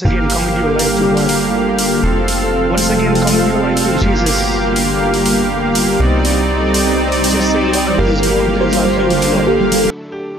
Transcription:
0.05 analog synth bass G1, analog synth pad D3 G3 A#3 F4, supersaw synth A#3 G4 F5
0.30 open hi-hat
0.79 open hi-hat
1.17 open hi-hat
1.29 open hi-hat
1.79 open hi-hat
2.03 analog synth bass F1, analog synth pad C3 F3 A3, supersaw synth C4 A4 F5
2.28 open hi-hat
2.78 open hi-hat
3.15 open hi-hat
3.27 open hi-hat
3.77 open hi-hat
4.02 analog synth bass G1, analog synth pad D3 G3 A#3, supersaw synth A#3 G4 F5
4.26 open hi-hat
4.76 open hi-hat
5.14 open hi-hat
5.26 open hi-hat
5.75 open hi-hat
6.00 analog synth bass C2, supersaw synth C4 D#4 D5, analog synth pad C4 D#4
6.25 open hi-hat
6.74 open hi-hat
7.12 open hi-hat
7.24 open hi-hat
7.73 open hi-hat
7.98 analog synth bass G1, analog synth pad D3 A#3 F4, supersaw synth A#3 G4 F5, synth pluck G4, soft synth lead A#4
8.11 synth pluck G3
8.23 open hi-hat
8.36 synth pluck G3
8.48 synth pluck G3
8.61 synth pluck C5
8.73 synth pluck G3, soft synth lead C5, open hi-hat
8.86 synth pluck G3
8.97 synth pluck C5
9.10 synth pluck G3, open hi-hat
9.22 open hi-hat
9.35 synth pluck G3
9.47 synth pluck G4, soft synth lead A4
9.60 synth pluck G3
9.72 synth pluck G3, open hi-hat
9.85 synth pluck G3

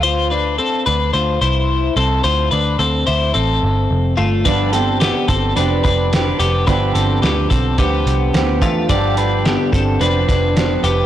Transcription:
Already playing: picked electric bass D2
0.03 clean electric guitar F4 C5
0.30 clean electric guitar D4 B4
0.58 clean electric guitar C4 A4
0.86 picked electric bass D2, clean electric guitar D4 B4
1.13 picked electric bass D2, clean electric guitar F4 C5
1.41 picked electric bass C2, clean electric guitar E4 C5
1.96 picked electric bass C2, clean electric guitar C4 A4
2.24 picked electric bass D2, clean electric guitar F4 C5
2.51 picked electric bass D2, clean electric guitar D4 B4
2.79 picked electric bass D2, clean electric guitar C4 A4
3.07 picked electric bass D2, clean electric guitar E4 C5
3.34 picked electric bass A1, clean electric guitar C4 A4
3.63 picked electric bass G1
3.91 picked electric bass F1
4.17 picked electric bass G1, clean electric guitar A3 F4
4.45 picked electric bass G1, steel-string acoustic guitar G2 D3 F3 B3 D4 G4, clean electric guitar D4 B4, kick, closed hi-hat
4.73 steel-string acoustic guitar F3 B3 D4 G4, clean electric guitar C4 A4, closed hi-hat
5.00 clean electric guitar B3 G4, snare, closed hi-hat
5.28 picked electric bass G1, clean electric guitar C4 A4, kick, closed hi-hat
5.55 picked electric bass F1, steel-string acoustic guitar F3 B3 D4 G4, clean electric guitar D4 B4, closed hi-hat
5.84 picked electric bass F1, clean electric guitar D4 B4, kick, closed hi-hat
6.12 steel-string acoustic guitar F3 B3 D4 G4, snare, closed hi-hat
6.40 picked electric bass F1, clean electric guitar B3 G4, closed hi-hat
6.66 picked electric bass G1, steel-string acoustic guitar G2 D3 F3 B3 D4 G4, clean electric guitar D4 B4, kick, closed hi-hat
6.95 picked electric bass G1, clean electric guitar C4 A4, closed hi-hat
7.22 picked electric bass D2, clean electric guitar B3 G4, snare, closed hi-hat
7.50 picked electric bass B1, clean electric guitar C4 A4, kick, closed hi-hat
7.78 picked electric bass D2, steel-string acoustic guitar F3 B3 D4 G4, clean electric guitar B3 G4, kick, closed hi-hat
8.06 picked electric bass C2, closed hi-hat
8.33 picked electric bass D2, steel-string acoustic guitar F3 B3 D4 G4, snare, closed hi-hat
8.62 picked electric bass E2, clean electric guitar A3 F4, kick, closed hi-hat
8.88 picked electric bass G1, steel-string acoustic guitar G2 D3 F3 B3 D4 G4, clean electric guitar F4 D5, kick, closed hi-hat
9.17 clean electric guitar D4 B4, closed hi-hat
9.45 clean electric guitar B3 G4, snare, closed hi-hat
9.73 picked electric bass G1, clean electric guitar C4 A4, kick, closed hi-hat
10.00 picked electric bass F1, steel-string acoustic guitar F3 B3 D4 G4, clean electric guitar D4 B4, closed hi-hat
10.29 picked electric bass F1, clean electric guitar D4 B4, kick, closed hi-hat
10.55 steel-string acoustic guitar F3 B3 D4 G4, snare, closed hi-hat
10.84 picked electric bass F1, clean electric guitar B3 G4, closed hi-hat

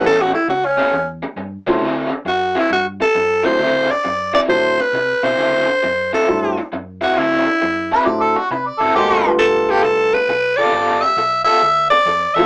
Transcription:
0.03 fingered electric bass A1, overdriven electric guitar A2 G3 B3 C#4, tenor saxophone A4
0.21 tenor saxophone F#4
0.33 tenor saxophone E4, muted overdriven electric guitar stroke
0.48 fingered electric bass C#2, tenor saxophone F#4, muted overdriven electric guitar stroke
0.66 tenor saxophone C#4
0.77 overdriven electric guitar A2 G3 B3 C#4
0.93 fingered electric bass E2, muted overdriven electric guitar stroke
1.23 muted overdriven electric guitar stroke
1.36 fingered electric bass G2, muted overdriven electric guitar stroke
1.66 fingered electric bass C#2, overdriven electric guitar A2 G3 B3 C#4, upright piano F#3 A3 C4 D4 E4
1.81 fingered electric bass D2, overdriven electric guitar D3 F#3 C4 E4
2.11 muted overdriven electric guitar stroke
2.25 fingered electric bass F#2, tenor saxophone F#4, muted overdriven electric guitar stroke
2.55 overdriven electric guitar D3 F#3 C4 E4, tenor saxophone E4
2.70 fingered electric bass G2, tenor saxophone F#4, muted overdriven electric guitar stroke
3.00 tenor saxophone A4, muted overdriven electric guitar stroke
3.15 fingered electric bass F#2, muted overdriven electric guitar stroke
3.43 overdriven electric guitar D3 F#3 C4 E4, upright piano F#3 A3 C4 D4 E4, tenor saxophone C5
3.59 fingered electric bass D2, overdriven electric guitar D3 F#3 C4 E4
3.89 tenor saxophone D5, muted overdriven electric guitar stroke
4.04 fingered electric bass F#2, muted overdriven electric guitar stroke
4.33 overdriven electric guitar D3 F#3 C4 E4, tenor saxophone D5
4.48 fingered electric bass A2, upright piano F#3 A3 C4 D4 E4, tenor saxophone C5, muted overdriven electric guitar stroke
4.80 tenor saxophone B4, muted overdriven electric guitar stroke
4.93 fingered electric bass C3, muted overdriven electric guitar stroke
5.23 fingered electric bass B2, overdriven electric guitar D3 F#3 C4 E4, tenor saxophone C5
5.38 fingered electric bass D2, overdriven electric guitar D3 F#3 C4 E4
5.68 muted overdriven electric guitar stroke
5.83 fingered electric bass F#2, muted overdriven electric guitar stroke
6.13 overdriven electric guitar D3 F#3 C4 E4, tenor saxophone A4
6.28 fingered electric bass G2, upright piano F#3 A3 C4 D4 E4, muted overdriven electric guitar stroke
6.58 muted overdriven electric guitar stroke
6.72 fingered electric bass F#2, muted overdriven electric guitar stroke
7.01 overdriven electric guitar D3 F#3 C4 E4, tenor saxophone F#4
7.16 fingered electric bass D2, overdriven electric guitar D3 F#3 C4 E4, tenor saxophone E4
7.46 muted overdriven electric guitar stroke
7.61 fingered electric bass F#2, muted overdriven electric guitar stroke
7.92 overdriven electric guitar D3 F#3 C4 E4, harmonica B4
8.05 fingered electric bass A2, upright piano F#3 A3 C4 D4 E4, harmonica D5, muted overdriven electric guitar stroke
8.20 harmonica A4
8.36 harmonica F#4, muted overdriven electric guitar stroke
8.51 fingered electric bass C3, harmonica B4, muted overdriven electric guitar stroke
8.66 harmonica D5
8.80 fingered electric bass F#1, overdriven electric guitar D3 F#3 C4 E4, harmonica A4
8.95 fingered electric bass G1, overdriven electric guitar G3 B3 F4 A4, upright piano G#3 A#3 C4 D#4 F#4, harmonica G4
9.25 upright piano G3 A3 B3 D4 F4, muted overdriven electric guitar stroke
9.39 fingered electric bass B1, tenor saxophone A4, muted overdriven electric guitar stroke
9.69 overdriven electric guitar G3 B3 F4 A4, tenor saxophone G4
9.83 fingered electric bass C2, tenor saxophone A4, muted overdriven electric guitar stroke
10.14 tenor saxophone B4, muted overdriven electric guitar stroke
10.28 fingered electric bass B1, muted overdriven electric guitar stroke
10.57 overdriven electric guitar G3 B3 F4 A4, tenor saxophone D5
10.72 fingered electric bass G1, overdriven electric guitar G3 B3 F4 A4
11.01 tenor saxophone E5, muted overdriven electric guitar stroke
11.16 fingered electric bass B1, muted overdriven electric guitar stroke
11.45 overdriven electric guitar G3 B3 F4 A4, tenor saxophone E5
11.62 fingered electric bass D2, muted overdriven electric guitar stroke
11.90 tenor saxophone D5, muted overdriven electric guitar stroke
12.05 fingered electric bass F2, muted overdriven electric guitar stroke
12.35 fingered electric bass E2, upright piano F#3 A3 C4 D4 E4, overdriven electric guitar G3 B3 F4 A4, tenor saxophone E5

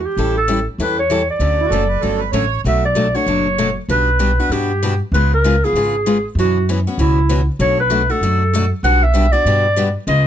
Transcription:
0.06 clarinet G4
0.17 upright bass A1, steel-string acoustic guitar E3 G3 C#4 E4 A4
0.38 clarinet A4
0.48 steel-string acoustic guitar E3 G3 C#4 E4 A4
0.78 upright bass E2, steel-string acoustic guitar E3 G3 C#4 E4 A4, clarinet B4
0.99 clarinet C#5
1.10 steel-string acoustic guitar E3 G3 C#4 E4 A4
1.31 clarinet D5
1.39 upright bass D2, steel-string acoustic guitar D3 F#3 A3 C#4 F#4
1.61 accordion E4 F#4
1.70 upright bass F#1, steel-string acoustic guitar D3 F#3 A3 C#4 F#4, accordion A4
1.88 accordion B4
2.01 upright bass G1, steel-string acoustic guitar D3 F#3 A3 C#4 F#4, accordion A4
2.18 accordion B4
2.32 upright bass A1, steel-string acoustic guitar D3 F#3 A3 C#4 F#4, accordion C#5
2.64 upright bass B1, steel-string acoustic guitar B2 F#3 A3 D4 F#4, clarinet E5
2.86 clarinet D5
2.95 steel-string acoustic guitar B2 F#3 A3 D4 F#4
3.15 steel-string acoustic guitar A3 D4 F#4, clarinet C#5
3.26 upright bass F#1, steel-string acoustic guitar B2 F#3 A3 D4 F#4
3.58 steel-string acoustic guitar B2 F#3 A3 D4 F#4
3.89 upright bass B1, steel-string acoustic guitar B2 G3 B3 D4 F#4, clarinet B4
4.19 steel-string acoustic guitar B2 G3 B3 D4 F#4
4.40 steel-string acoustic guitar B3 D4 F#4
4.50 upright bass G2, steel-string acoustic guitar B2 G3 B3 D4 F#4, clarinet G4
4.83 steel-string acoustic guitar B2 G3 B3 D4 F#4
5.12 upright bass C#2, steel-string acoustic guitar C#3 G#3 B3 F4 G#4, clarinet B4
5.34 clarinet A#4
5.44 steel-string acoustic guitar C#3 G#3 B3 F4 G#4
5.64 steel-string acoustic guitar B3 F4 G#4, clarinet G#4
5.73 upright bass G#1, steel-string acoustic guitar C#3 G#3 B3 F4 G#4
6.06 steel-string acoustic guitar C#3 G#3 B3 F4 G#4
6.35 upright bass F#2, steel-string acoustic guitar B2 E3 C#4
6.39 steel-string acoustic guitar B3 F#4, clarinet F#4
6.69 steel-string acoustic guitar B2 E3 B3 C#4 F#4
6.87 steel-string acoustic guitar B3 C#4 F#4
6.98 upright bass C#2, steel-string acoustic guitar B2 E3 B3 C#4 F#4, clarinet E4
7.29 steel-string acoustic guitar B2 E3 B3 C#4 F#4
7.59 upright bass B1, steel-string acoustic guitar B2 F#3 A3 D4 F#4, clarinet C#5
7.80 clarinet B4
7.90 steel-string acoustic guitar B2 F#3 A3 D4 F#4
8.10 steel-string acoustic guitar A3 D4 F#4, clarinet A4
8.21 upright bass F#2, steel-string acoustic guitar B2 F#3 A3 D4 F#4
8.53 steel-string acoustic guitar B2 F#3 A3 D4 F#4
8.83 upright bass B1, steel-string acoustic guitar B2 G3 B3 D4 F#4, clarinet F#5
9.03 clarinet E5
9.14 steel-string acoustic guitar B2 G3 B3 D4 F#4
9.32 steel-string acoustic guitar B3 D4 F#4, clarinet D5
9.45 upright bass G2, steel-string acoustic guitar B2 G3 B3 D4 F#4
9.76 steel-string acoustic guitar B2 G3 B3 D4 F#4
10.07 upright bass C#2, steel-string acoustic guitar C#3 G#3 B3 F4 G#4, clarinet D#5

